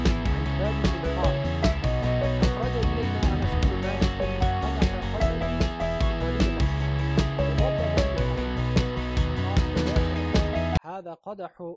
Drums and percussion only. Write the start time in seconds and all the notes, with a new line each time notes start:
0.05 kick, snare, closed hi-hat
0.25 kick, open hi-hat
0.46 closed hi-hat
0.65 open hi-hat
0.84 kick, snare, closed hi-hat
1.04 open hi-hat
1.24 kick, closed hi-hat
1.45 open hi-hat
1.64 kick, snare, closed hi-hat
1.84 kick, open hi-hat
2.03 closed hi-hat
2.23 open hi-hat
2.42 kick, snare, closed hi-hat
2.62 open hi-hat
2.82 kick, closed hi-hat
3.03 open hi-hat
3.23 kick, snare
3.32 high tom
3.42 mid tom
3.52 floor tom
3.62 kick, closed hi-hat
3.82 open hi-hat
4.01 kick, snare, closed hi-hat
4.22 open hi-hat
4.42 kick, closed hi-hat
4.62 open hi-hat
4.82 kick, snare, closed hi-hat
5.02 open hi-hat
5.21 kick, closed hi-hat
5.42 open hi-hat
5.60 kick, snare, closed hi-hat
5.80 open hi-hat
6.01 kick, closed hi-hat
6.20 open hi-hat
6.40 kick, snare, closed hi-hat
6.60 kick, open hi-hat
6.80 closed hi-hat
6.99 open hi-hat
7.18 kick, snare, closed hi-hat
7.39 open hi-hat
7.58 kick, closed hi-hat
7.78 open hi-hat
7.97 kick, snare, closed hi-hat
8.18 kick, open hi-hat
8.38 closed hi-hat
8.57 open hi-hat
8.76 kick, snare, closed hi-hat
8.97 open hi-hat
9.17 kick, closed hi-hat
9.36 open hi-hat
9.57 kick, snare
9.76 snare
9.86 snare
9.96 kick, crash
10.16 open hi-hat
10.34 kick, snare, closed hi-hat
10.55 open hi-hat